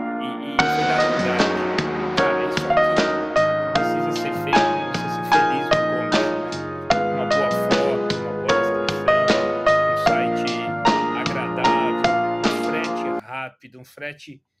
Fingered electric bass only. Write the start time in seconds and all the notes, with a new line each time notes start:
0.60 D#2
1.19 F#2
1.79 D#2
2.57 D#2
3.37 G#1
3.76 A#1
4.35 G#1
4.94 A#1
5.73 A#1
6.52 F#1
6.91 G#1
7.50 B1
8.10 G#1
8.89 G#1
9.68 G#1
10.07 A#1
10.67 G#1
11.26 A#1
12.05 A#1
12.84 G#1